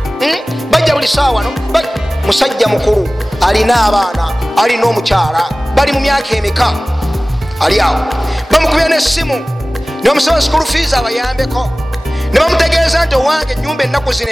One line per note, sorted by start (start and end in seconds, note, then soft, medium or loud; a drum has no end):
0.00 0.11 G1 loud
0.00 0.47 F4 medium
0.00 0.20 G4 medium
0.00 0.20 A#4 medium
0.00 0.32 C5 medium
0.00 0.74 D5 medium
0.05 0.26 C4 loud
0.05 0.26 D4 medium
0.05 0.26 F4 medium
0.05 0.26 G4 loud
0.05 low conga medium
0.05 shaker medium
0.20 1.41 G4 medium
0.20 0.39 A#4 medium
0.20 shaker medium
0.32 0.81 A4 medium
0.32 1.01 C5 medium
0.32 finger snap medium
0.32 cross-stick loud
0.32 shaker soft
0.47 0.67 C4 medium
0.47 0.67 D4 medium
0.47 0.67 F4 medium
0.47 0.67 G4 medium
0.47 mid tom medium
0.47 low bongo medium
0.47 shaker medium
0.59 high bongo medium
0.59 shaker medium
0.74 1.09 A#4 medium
0.74 1.48 D5 medium
0.74 mid tom medium
0.74 shaker medium
0.87 0.99 A#3 medium
0.87 0.99 D4 medium
0.87 0.99 F4 medium
0.87 low conga medium
0.87 shaker soft
1.02 1.84 A4 medium
1.02 1.83 C5 medium
1.02 finger snap medium
1.02 cross-stick loud
1.02 shaker medium
1.14 1.47 A#1 loud
1.14 1.53 C4 medium
1.14 1.53 D4 medium
1.14 1.48 D4 medium
1.14 2.66 F4 loud
1.14 1.53 F4 medium
1.14 1.53 G4 loud
1.14 kick loud
1.14 low conga medium
1.14 shaker medium
1.29 shaker medium
1.42 1.54 A#3 medium
1.42 1.53 D4 medium
1.42 2.17 D#4 medium
1.42 1.54 F4 loud
1.42 2.24 G4 medium
1.42 low bongo medium
1.42 shaker medium
1.56 1.76 C4 medium
1.56 1.76 D4 medium
1.56 1.76 F4 medium
1.56 1.76 G4 medium
1.56 finger snap medium
1.56 kick loud
1.56 cross-stick loud
1.56 low bongo medium
1.56 shaker medium
1.69 high bongo medium
1.69 shaker medium
1.83 2.18 A4 medium
1.83 3.03 C5 medium
1.83 finger snap medium
1.83 cross-stick medium
1.83 shaker medium
1.96 2.29 D2 medium
1.96 2.08 A#3 medium
1.96 2.08 D4 medium
1.96 2.08 G4 medium
1.96 finger snap medium
1.96 kick medium
1.96 cross-stick medium
1.96 high bongo medium
1.96 low bongo medium
1.96 shaker soft
2.11 2.23 A#4 medium
2.11 3.22 D5 medium
2.11 shaker loud
2.23 2.35 A#3 medium
2.23 2.44 C4 loud
2.23 2.44 D4 medium
2.23 2.35 D4 medium
2.23 2.44 F4 medium
2.23 2.35 G4 loud
2.23 2.45 G4 loud
2.23 3.59 G4 medium
2.23 3.12 A#4 medium
2.23 low conga medium
2.23 shaker medium
2.38 shaker medium
2.50 finger snap medium
2.50 cross-stick medium
2.50 shaker soft
2.65 2.76 A#3 medium
2.65 2.85 C4 medium
2.65 2.85 D4 medium
2.65 2.76 D4 medium
2.65 2.85 F4 medium
2.65 2.75 F4 medium
2.65 2.85 G4 medium
2.65 mid tom medium
2.65 low bongo medium
2.65 shaker medium
2.78 2.99 C2 loud
2.78 kick loud
2.78 high bongo medium
2.78 shaker medium
2.92 mid tom medium
2.92 shaker medium
3.05 3.27 A#1 loud
3.05 3.81 A4 medium
3.05 4.02 C5 medium
3.05 low conga medium
3.05 shaker soft
3.20 finger snap medium
3.20 cross-stick medium
3.20 shaker medium
3.32 3.65 C2 loud
3.32 3.71 A#3 medium
3.32 5.13 C4 medium
3.32 3.71 D4 medium
3.32 3.71 D#4 medium
3.32 4.84 F4 medium
3.32 3.71 G4 loud
3.32 kick loud
3.32 low conga medium
3.32 shaker medium
3.48 shaker medium
3.60 4.35 D#4 medium
3.60 3.75 G4 medium
3.60 low bongo medium
3.60 shaker medium
3.74 3.94 A#3 medium
3.74 3.95 D4 medium
3.74 3.95 D#4 medium
3.74 3.95 G4 medium
3.74 4.57 G4 medium
3.74 4.09 A#4 medium
3.74 finger snap medium
3.74 kick loud
3.74 cross-stick loud
3.74 low bongo medium
3.74 shaker medium
3.87 high bongo medium
3.87 shaker medium
4.02 4.36 A4 medium
4.02 4.68 C5 medium
4.02 finger snap medium
4.02 cross-stick medium
4.02 shaker medium
4.14 4.47 A#1 medium
4.14 finger snap medium
4.14 kick medium
4.14 cross-stick medium
4.14 high bongo medium
4.14 low bongo medium
4.14 shaker soft
4.29 4.56 A#4 medium
4.29 5.11 D5 medium
4.29 shaker medium
4.41 4.63 A#3 loud
4.41 4.63 D4 medium
4.41 4.63 D#4 medium
4.41 4.63 G4 loud
4.41 low conga medium
4.41 shaker medium
4.56 5.99 G4 medium
4.56 4.76 A#4 medium
4.56 shaker medium
4.68 5.18 A4 medium
4.68 5.38 C5 medium
4.68 finger snap medium
4.68 cross-stick loud
4.68 shaker soft
4.84 5.03 A#3 medium
4.84 5.03 D4 medium
4.84 5.04 D#4 medium
4.84 5.04 G4 medium
4.84 mid tom medium
4.84 low bongo medium
4.84 shaker medium
4.96 high bongo medium
4.96 shaker medium
5.11 5.45 A#4 medium
5.11 5.57 D5 medium
5.11 mid tom medium
5.11 shaker medium
5.24 low conga medium
5.24 shaker soft
5.38 5.85 A4 medium
5.38 5.51 C5 medium
5.38 finger snap medium
5.38 cross-stick medium
5.38 shaker medium
5.50 5.84 C2 loud
5.50 5.89 A3 medium
5.50 5.89 C4 medium
5.50 5.89 D#4 medium
5.50 5.89 G4 loud
5.50 6.20 C5 medium
5.50 5.84 D#5 loud
5.50 kick loud
5.50 low conga medium
5.50 shaker medium
5.66 shaker medium
5.78 6.48 A#4 medium
5.78 6.26 D5 medium
5.78 low bongo medium
5.78 shaker medium
5.92 6.12 A3 medium
5.92 6.12 C4 medium
5.92 6.13 D#4 medium
5.92 6.13 G4 medium
5.92 finger snap medium
5.92 kick loud
5.92 cross-stick medium
5.92 low bongo medium
5.92 shaker medium
6.05 high bongo medium
6.05 shaker medium
6.20 6.59 C5 medium
6.20 6.54 D#5 medium
6.20 finger snap medium
6.20 cross-stick medium
6.20 shaker medium
6.32 6.75 D#2 medium
6.32 finger snap medium
6.32 kick loud
6.32 cross-stick medium
6.32 high bongo medium
6.32 low bongo medium
6.32 shaker soft
6.47 6.66 A#4 medium
6.47 7.58 D5 medium
6.47 shaker loud
6.59 6.81 A3 medium
6.59 6.81 C4 medium
6.59 6.81 D#4 medium
6.59 6.81 G4 loud
6.59 7.41 A4 medium
6.59 7.78 C5 medium
6.59 high tom medium
6.59 low conga medium
6.59 shaker medium
6.75 shaker medium
6.86 6.99 D2 medium
6.86 shaker soft
7.02 7.12 C2 medium
7.02 7.22 A3 medium
7.02 7.22 C4 medium
7.02 7.22 D#4 medium
7.02 7.22 G4 medium
7.02 mid tom medium
7.02 low bongo medium
7.02 shaker medium
7.14 kick loud
7.14 high bongo medium
7.14 shaker medium
7.29 7.39 A1 medium
7.29 mid tom medium
7.29 shaker medium
7.41 7.53 A1 medium
7.41 8.94 F4 medium
7.41 7.76 A4 medium
7.41 floor tom loud
7.41 low conga medium
7.41 shaker soft
7.56 floor tom medium
7.56 shaker medium
7.68 8.02 A#1 loud
7.68 8.07 C4 medium
7.68 8.07 D4 medium
7.68 8.07 F4 medium
7.68 8.08 G4 loud
7.68 8.03 A#4 medium
7.68 8.80 D5 medium
7.68 low conga medium
7.68 shaker medium
7.84 shaker medium
7.96 8.57 A4 medium
7.96 9.15 C5 medium
7.96 low bongo medium
7.96 shaker medium
8.11 8.42 A#1 loud
8.11 8.31 C4 medium
8.11 8.31 D4 medium
8.11 8.31 F4 medium
8.11 8.31 G4 medium
8.11 finger snap medium
8.11 cross-stick loud
8.11 low bongo medium
8.11 shaker medium
8.24 high bongo medium
8.24 shaker medium
8.38 finger snap medium
8.38 cross-stick medium
8.38 shaker medium
8.50 8.84 G1 loud
8.50 8.78 G4 medium
8.50 9.78 A#4 medium
8.50 finger snap medium
8.50 cross-stick medium
8.50 low bongo medium
8.50 shaker soft
8.65 shaker medium
8.78 8.99 C4 loud
8.78 8.99 D4 medium
8.78 9.33 D4 medium
8.78 8.99 F4 medium
8.78 9.32 G4 medium
8.78 8.99 G4 loud
8.78 low conga medium
8.78 shaker medium
8.93 shaker medium
9.05 9.27 F1 medium
9.05 finger snap medium
9.05 cross-stick medium
9.05 shaker soft
9.20 9.40 C4 medium
9.20 9.40 D4 medium
9.20 9.40 F4 medium
9.20 9.40 G4 medium
9.20 mid tom medium
9.20 low bongo medium
9.20 shaker medium
9.32 10.84 D4 medium
9.32 10.42 G4 medium
9.32 high bongo medium
9.32 shaker medium
9.47 mid tom medium
9.47 shaker medium
9.60 9.81 A1 loud
9.60 9.81 C4 medium
9.60 9.81 D4 medium
9.60 9.81 F4 medium
9.60 9.81 G4 medium
9.60 low conga medium
9.60 shaker soft
9.75 finger snap medium
9.75 cross-stick medium
9.75 shaker medium
9.87 10.26 C4 medium
9.87 10.26 D4 medium
9.87 10.26 F4 medium
9.87 10.26 G4 loud
9.87 10.21 A#4 medium
9.87 10.98 D5 loud
9.87 low conga medium
9.87 shaker medium
10.02 shaker medium
10.14 10.48 A4 medium
10.14 11.33 C5 medium
10.14 low bongo medium
10.14 shaker medium
10.29 10.60 A#1 loud
10.29 10.49 C4 medium
10.29 10.49 D4 medium
10.29 10.49 F4 medium
10.29 10.49 G4 medium
10.29 finger snap medium
10.29 cross-stick loud
10.29 low bongo medium
10.29 shaker medium
10.42 10.69 G4 medium
10.42 10.69 A#4 medium
10.42 high bongo medium
10.42 shaker medium
10.56 finger snap medium
10.56 cross-stick medium
10.56 shaker medium
10.68 11.02 G1 medium
10.68 10.96 G4 medium
10.68 11.50 A#4 medium
10.68 finger snap medium
10.68 cross-stick medium
10.68 low bongo medium
10.68 shaker soft
10.83 10.97 D4 medium
10.83 12.35 F4 medium
10.83 shaker medium
10.96 11.17 C4 medium
10.96 11.17 D4 medium
10.96 12.65 D4 medium
10.96 11.17 F4 medium
10.96 11.51 G4 medium
10.96 11.17 G4 loud
10.96 low conga medium
10.96 shaker medium
11.11 shaker medium
11.23 11.45 F1 medium
11.23 finger snap medium
11.23 cross-stick loud
11.23 shaker soft
11.38 11.58 C4 medium
11.38 11.58 D4 medium
11.38 11.58 F4 medium
11.38 11.58 G4 medium
11.38 mid tom medium
11.38 low bongo medium
11.38 shaker medium
11.50 11.72 A#1 loud
11.50 12.87 G4 medium
11.50 11.78 A#4 medium
11.50 high bongo medium
11.50 shaker medium
11.65 mid tom medium
11.65 shaker medium
11.78 11.99 A#1 loud
11.78 12.05 A#4 medium
11.78 12.05 D5 medium
11.78 low conga medium
11.78 shaker soft
11.93 finger snap medium
11.93 cross-stick medium
11.93 shaker medium
12.05 12.38 C2 loud
12.05 12.44 A#3 medium
12.05 12.44 D4 medium
12.05 12.44 D#4 medium
12.05 12.44 G4 loud
12.05 12.39 A#4 medium
12.05 13.21 D5 medium
12.05 low conga medium
12.05 shaker medium
12.20 shaker medium
12.32 12.93 A4 medium
12.32 13.51 C5 medium
12.32 low bongo medium
12.32 shaker medium
12.47 12.88 C2 loud
12.47 12.67 A#3 medium
12.47 12.67 D4 medium
12.47 12.67 D#4 medium
12.47 12.67 G4 medium
12.47 finger snap medium
12.47 cross-stick loud
12.47 low bongo medium
12.47 shaker medium
12.60 high bongo medium
12.60 shaker medium
12.74 finger snap medium
12.74 cross-stick medium
12.74 shaker medium
12.87 13.20 A#1 loud
12.87 13.14 G4 medium
12.87 14.14 A#4 medium
12.87 finger snap medium
12.87 cross-stick medium
12.87 low bongo medium
12.87 shaker soft
13.02 shaker medium
13.14 13.35 A#3 loud
13.14 13.35 D4 medium
13.14 13.35 D#4 medium
13.14 13.69 D#4 medium
13.14 13.68 G4 medium
13.14 13.35 G4 loud
13.14 low conga medium
13.14 shaker medium
13.29 shaker medium
13.41 13.63 G1 medium
13.41 finger snap medium
13.41 cross-stick loud
13.41 shaker soft
13.56 13.76 A#3 medium
13.56 13.76 D4 medium
13.56 13.76 D#4 medium
13.56 13.76 G4 medium
13.56 mid tom medium
13.56 low bongo medium
13.56 shaker medium
13.68 14.26 D#4 medium
13.68 14.26 G4 medium
13.68 high bongo medium
13.68 shaker medium
13.83 mid tom medium
13.83 shaker medium
13.96 14.17 A#1 loud
13.96 low conga medium
13.96 shaker soft
14.11 finger snap medium
14.11 cross-stick medium
14.11 shaker medium
14.23 14.26 C2 loud
14.23 shaker medium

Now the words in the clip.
Hmm? bajja buli saawa no musajja mukulu alina abaana alina omukyala bali mu myaka emika ali awo. Bamukubya nesimu nebamusaba sikulu fees abayambeko nebamutegeeza nti owange enyumba ennaku zino